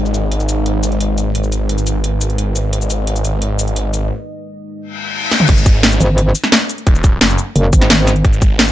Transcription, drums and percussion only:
0.06 shaker
0.14 closed hi-hat, shaker
0.32 closed hi-hat
0.40 closed hi-hat, shaker
0.49 closed hi-hat, shaker
0.66 closed hi-hat
0.83 closed hi-hat, shaker
0.92 closed hi-hat
1.00 closed hi-hat
1.18 closed hi-hat, shaker
1.35 closed hi-hat
1.44 shaker
1.52 closed hi-hat, shaker
1.69 closed hi-hat
1.78 closed hi-hat, shaker
1.87 closed hi-hat, shaker
2.04 closed hi-hat
2.21 closed hi-hat, shaker
2.30 closed hi-hat
2.38 closed hi-hat
2.56 closed hi-hat, shaker
2.73 closed hi-hat
2.81 shaker
2.90 closed hi-hat, shaker
3.07 closed hi-hat
3.16 closed hi-hat, shaker
3.25 closed hi-hat, shaker
3.42 closed hi-hat
3.59 closed hi-hat, shaker
3.68 closed hi-hat
3.76 closed hi-hat
3.94 closed hi-hat, shaker
5.32 snare
5.40 mid tom
5.49 kick, closed hi-hat, crash
5.57 shaker
5.66 kick, closed hi-hat, shaker
5.83 snare, closed hi-hat
5.92 shaker
6.01 closed hi-hat, shaker
6.18 closed hi-hat
6.35 closed hi-hat, shaker
6.44 snare, closed hi-hat
6.52 snare, closed hi-hat
6.69 closed hi-hat, shaker
6.78 closed hi-hat
6.87 kick, closed hi-hat
6.95 shaker
7.04 kick, closed hi-hat, shaker
7.21 snare, closed hi-hat
7.30 shaker
7.38 closed hi-hat, shaker
7.56 closed hi-hat
7.73 kick, closed hi-hat, shaker
7.81 snare, closed hi-hat
7.90 snare, closed hi-hat
8.07 snare, closed hi-hat, shaker
8.16 closed hi-hat
8.25 kick, closed hi-hat
8.33 shaker
8.42 kick, closed hi-hat, shaker
8.59 snare, closed hi-hat
8.68 shaker

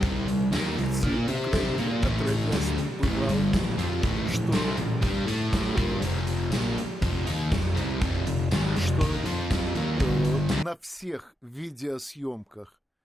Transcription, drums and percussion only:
0.03 kick, closed hi-hat
0.28 closed hi-hat
0.53 snare, closed hi-hat, tambourine
0.78 closed hi-hat
1.03 kick, closed hi-hat
1.28 closed hi-hat
1.53 kick, snare, closed hi-hat, tambourine
1.78 closed hi-hat
2.03 kick, closed hi-hat
2.27 closed hi-hat
2.52 snare, closed hi-hat, tambourine
2.78 closed hi-hat
3.03 kick, closed hi-hat
3.29 closed hi-hat
3.53 kick, snare, closed hi-hat, tambourine
3.79 closed hi-hat
4.03 kick, closed hi-hat
4.29 closed hi-hat
4.52 snare, closed hi-hat, tambourine
4.77 closed hi-hat
5.02 kick, closed hi-hat
5.28 closed hi-hat
5.53 kick, snare, closed hi-hat, tambourine
5.77 kick, closed hi-hat
6.02 closed hi-hat
6.27 closed hi-hat
6.52 snare, closed hi-hat, tambourine
6.78 closed hi-hat
7.02 kick, closed hi-hat
7.27 closed hi-hat
7.52 kick, snare, closed hi-hat, tambourine
7.77 closed hi-hat
8.02 kick, closed hi-hat
8.27 closed hi-hat
8.51 snare, closed hi-hat, tambourine
8.76 closed hi-hat
9.01 kick, closed hi-hat
9.26 closed hi-hat
9.51 kick, snare, closed hi-hat, tambourine
9.75 closed hi-hat
10.00 kick, closed hi-hat
10.25 closed hi-hat
10.49 snare, closed hi-hat, tambourine

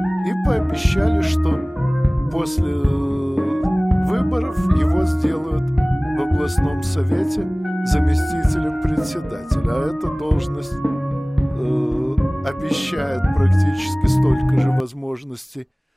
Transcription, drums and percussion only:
0.19 closed hi-hat
0.45 kick, closed hi-hat
0.59 snare
0.72 snare
0.85 kick
0.98 kick, closed hi-hat
1.25 snare, closed hi-hat
1.51 snare, closed hi-hat
1.78 closed hi-hat
2.04 kick, closed hi-hat
2.31 closed hi-hat
2.58 closed hi-hat
2.84 kick, closed hi-hat
3.11 closed hi-hat
3.37 snare, closed hi-hat
3.64 closed hi-hat
3.91 kick, closed hi-hat
4.18 snare, closed hi-hat
4.44 closed hi-hat
4.71 kick, closed hi-hat
4.98 snare, closed hi-hat
5.24 snare, closed hi-hat
5.51 closed hi-hat
5.78 kick, closed hi-hat
6.04 closed hi-hat
6.31 closed hi-hat
6.58 kick, closed hi-hat
6.85 closed hi-hat
7.11 snare, closed hi-hat
7.38 closed hi-hat
7.65 closed hi-hat
7.91 kick, closed hi-hat
8.18 closed hi-hat
8.45 kick, crash
8.71 ride
8.97 snare, ride
9.24 snare, ride
9.51 kick, snare, ride
9.77 ride
10.04 ride
10.31 kick, ride
10.58 ride
10.84 snare, ride
11.11 ride
11.38 kick, ride
11.65 ride
11.92 snare, ride
12.18 kick, ride
12.45 ride
12.71 snare, ride
12.98 ride
13.24 kick, ride
13.51 ride
13.78 snare, ride
14.04 kick, ride
14.30 kick, ride
14.58 snare, ride

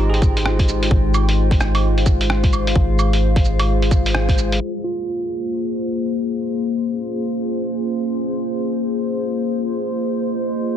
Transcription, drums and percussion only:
0.14 closed hi-hat
0.22 kick, cabasa
0.37 closed hi-hat
0.45 cross-stick
0.59 kick, closed hi-hat
0.68 cabasa
0.83 closed hi-hat
0.91 kick
1.14 cabasa, claves
1.29 closed hi-hat
1.51 kick, closed hi-hat
1.61 cross-stick, cabasa
1.75 closed hi-hat, claves
1.98 closed hi-hat
2.06 kick, cabasa
2.21 closed hi-hat
2.30 cross-stick
2.44 kick, closed hi-hat
2.53 cabasa, claves
2.67 closed hi-hat
2.76 kick
2.99 cabasa, claves
3.13 closed hi-hat
3.36 kick, closed hi-hat
3.45 cabasa
3.59 closed hi-hat, claves
3.82 closed hi-hat
3.91 kick, cabasa
4.06 closed hi-hat, cabasa
4.14 cross-stick
4.29 kick, closed hi-hat
4.38 cabasa
4.52 closed hi-hat

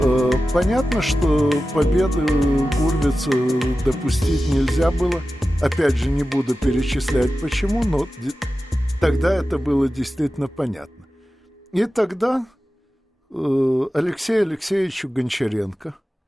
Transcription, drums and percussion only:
0.02 kick, high bongo, shaker
0.18 shaker
0.32 finger snap, cross-stick, shaker
0.49 shaker
0.62 kick, low conga, shaker
0.78 shaker
0.92 finger snap, cross-stick, shaker
1.09 low bongo, shaker
1.22 kick, high bongo, shaker
1.39 mid tom, shaker
1.52 finger snap, cross-stick, open hi-hat, low bongo, low conga, shaker
1.69 shaker
1.82 kick, low conga, shaker
1.98 shaker
2.12 low bongo, shaker
2.28 finger snap, cross-stick, shaker
2.42 kick, high bongo, shaker
2.58 shaker
2.72 finger snap, cross-stick, open hi-hat, shaker
2.89 shaker
3.02 kick, low conga, shaker
3.18 shaker
3.32 finger snap, cross-stick, shaker
3.49 low bongo, shaker
3.61 finger snap, kick, cross-stick, high bongo, shaker
3.79 shaker
3.92 low bongo, low conga, shaker
4.09 mid tom, shaker
4.22 kick, crash, shaker
4.38 shaker
4.52 kick, shaker
4.68 finger snap, cross-stick, shaker
4.82 kick, shaker
4.98 shaker
5.12 finger snap, cross-stick, shaker
5.29 shaker
5.42 kick, shaker
5.58 shaker
5.72 finger snap, cross-stick, shaker
5.89 shaker
6.02 kick, shaker
6.19 shaker
6.32 finger snap, cross-stick, shaker
6.49 shaker
6.62 kick, shaker
6.79 shaker
6.92 kick, shaker
7.08 finger snap, cross-stick, shaker
7.22 kick, shaker
7.38 shaker
7.52 finger snap, cross-stick, shaker
7.69 shaker
7.82 kick, shaker
7.98 shaker
8.13 shaker
8.29 shaker
8.42 finger snap, kick, cross-stick, shaker
8.59 shaker
8.72 shaker
8.89 shaker

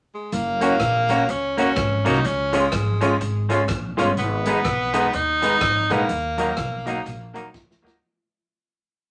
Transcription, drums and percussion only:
0.32 closed hi-hat
0.61 closed hi-hat
0.80 kick, cross-stick, closed hi-hat
1.09 closed hi-hat
1.29 closed hi-hat
1.58 closed hi-hat
1.76 kick, cross-stick, closed hi-hat
2.06 closed hi-hat
2.14 cross-stick
2.24 closed hi-hat
2.53 closed hi-hat
2.72 kick, cross-stick, closed hi-hat
3.01 closed hi-hat
3.21 closed hi-hat
3.50 closed hi-hat
3.68 kick, cross-stick, closed hi-hat
3.98 closed hi-hat
4.17 closed hi-hat
4.45 closed hi-hat
4.65 kick, cross-stick, closed hi-hat
4.94 closed hi-hat
5.13 closed hi-hat
5.42 closed hi-hat
5.61 kick, cross-stick, closed hi-hat
5.90 closed hi-hat
6.09 closed hi-hat
6.38 closed hi-hat
6.57 kick, cross-stick, closed hi-hat
6.87 closed hi-hat
7.06 closed hi-hat
7.35 closed hi-hat
7.54 kick, snare
7.71 snare
7.86 snare

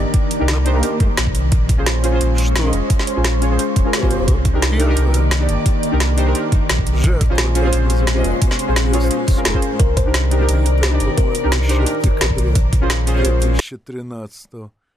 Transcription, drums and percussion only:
0.14 kick, closed hi-hat
0.31 closed hi-hat
0.48 snare, closed hi-hat
0.66 closed hi-hat
0.83 closed hi-hat
1.00 kick, closed hi-hat
1.17 snare, closed hi-hat
1.27 kick
1.35 closed hi-hat
1.52 kick, closed hi-hat
1.69 kick, closed hi-hat
1.86 snare, closed hi-hat
2.04 closed hi-hat
2.21 closed hi-hat
2.38 closed hi-hat
2.56 snare, closed hi-hat
2.73 closed hi-hat
2.90 kick, closed hi-hat
2.99 snare
3.07 closed hi-hat
3.24 snare, closed hi-hat
3.42 closed hi-hat
3.59 closed hi-hat
3.76 kick, closed hi-hat
3.93 snare, closed hi-hat
4.03 kick
4.11 closed hi-hat
4.28 kick, closed hi-hat
4.45 kick, closed hi-hat
4.62 snare, closed hi-hat
4.80 closed hi-hat
4.97 closed hi-hat
5.14 closed hi-hat
5.31 snare, closed hi-hat
5.49 closed hi-hat
5.66 kick, closed hi-hat
5.83 closed hi-hat
6.00 snare, closed hi-hat
6.18 closed hi-hat
6.35 closed hi-hat
6.52 kick, closed hi-hat
6.69 snare, closed hi-hat
6.79 kick
6.87 closed hi-hat
7.04 kick, closed hi-hat
7.21 kick, closed hi-hat
7.38 snare, closed hi-hat
7.55 closed hi-hat
7.73 closed hi-hat
7.90 closed hi-hat
8.07 snare, closed hi-hat
8.24 closed hi-hat
8.42 kick, closed hi-hat
8.51 snare
8.59 closed hi-hat
8.76 snare, closed hi-hat
8.93 closed hi-hat
9.11 closed hi-hat
9.28 kick, closed hi-hat
9.45 snare, closed hi-hat
9.54 kick
9.62 closed hi-hat
9.80 kick, closed hi-hat
9.97 kick, closed hi-hat
10.14 snare, closed hi-hat
10.31 closed hi-hat
10.49 closed hi-hat
10.66 closed hi-hat
10.83 snare, closed hi-hat
11.00 closed hi-hat
11.17 kick, closed hi-hat
11.35 closed hi-hat
11.52 snare, closed hi-hat
11.69 closed hi-hat
11.86 closed hi-hat
12.04 kick, closed hi-hat
12.21 snare, closed hi-hat
12.30 kick
12.38 closed hi-hat
12.55 kick, closed hi-hat
12.73 kick, closed hi-hat
12.90 snare, closed hi-hat
13.07 closed hi-hat
13.25 closed hi-hat
13.42 closed hi-hat

